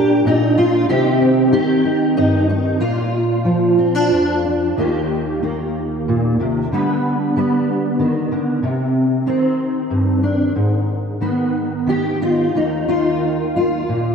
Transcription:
Already playing: A#2 D4 G4 A#4
0.25 A#2 D#4
0.58 F4
0.89 C3 D#3 C4 D#4 G4
1.21 D#4
1.52 D#3 G4
1.85 D#4
2.16 G2 D#4
2.49 D#4
2.80 A#2 F4
3.44 F3
3.78 C4
3.95 D4
4.11 F2
4.44 D4
4.77 D#2 D#3 A#3 F4 G4
5.42 D#3 A#3
6.08 A#2
6.40 C3
6.72 D3 G3 B3 B4
7.36 G3 B3
7.99 D#3
8.32 D3
8.63 C3
9.26 D#3 C4
9.90 G2
10.23 D4
10.55 G#2
11.21 D#3 B3
11.87 D#3 G4
12.21 D#4 F4
12.54 D#2 D#3 A#3 D#4
12.88 D#3 F4
13.56 F4
13.89 A#2

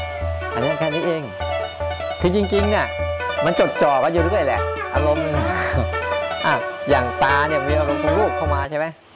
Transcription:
Already playing: F#5
0.00 D5
0.21 E5, tabla tin, tabla ge
0.41 F#4
0.51 A4
0.61 D5, tabla na
0.70 E5
0.77 D5 E5
0.91 B4
1.01 F#4, tabla tin
1.22 D5
1.40 F#5, tabla na, tabla ge
1.49 E5 F#5
1.59 A4 F#5
1.80 D5, tabla na, tabla ge
1.90 F#5
2.00 E5, tabla te
2.10 F#5
2.20 tabla na, tabla ge
2.40 F#5, tabla ge
2.54 E5
2.59 D5, tabla na, tabla ge
2.63 F#5
2.71 D5
2.81 D5
2.91 D5
2.99 D5, tabla tin, tabla ge
3.09 D5
3.20 B4
3.29 D5
3.37 E5, tabla na
3.47 F#5
3.56 D5, tabla na
3.68 D5
3.75 B4, tabla tin
3.87 D5
3.98 D5
4.08 D5
4.17 F#4, tabla na, tabla ge
4.28 D5
4.36 D5
4.47 D5
4.56 A4, tabla na, tabla ge
4.66 D5
4.76 F#4, tabla te
4.85 D5
4.95 E4, tabla na, tabla ge
5.05 D5
5.15 D4, tabla te
5.25 D5
5.34 F#4, tabla na, tabla ge
5.44 D5
5.54 D5
5.63 D5
5.73 D5, tabla tin, tabla ge
5.83 D5
5.93 A4, tabla na
6.02 B4
6.11 D5, tabla na
6.22 E5
6.31 F#5
6.40 D5
6.51 B4, tabla tin
6.60 F#4
6.70 D5
6.81 D5
6.90 F#4, tabla na, tabla ge
7.09 D5
7.19 D5
7.29 A4, tabla na, tabla ge
7.44 A4
7.49 F#4, tabla te
7.59 D5
7.68 E4, tabla na, tabla ge
7.79 D5
7.88 D4, tabla ge
7.99 D5
8.07 F#4, tabla na, tabla ge
8.18 D5
8.26 D5
8.36 D5
8.45 D5, tabla tin, tabla ge
8.56 D5

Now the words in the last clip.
อันนี้แค่นี้เองคือจริงๆเนี่ยมันจดจ่อกันอยู่เรื่อยแหละอารมณ์นั่นนะอะอย่างตาเนี่ยมีอารมณ์ของรูปเข้ามาใช่ไหม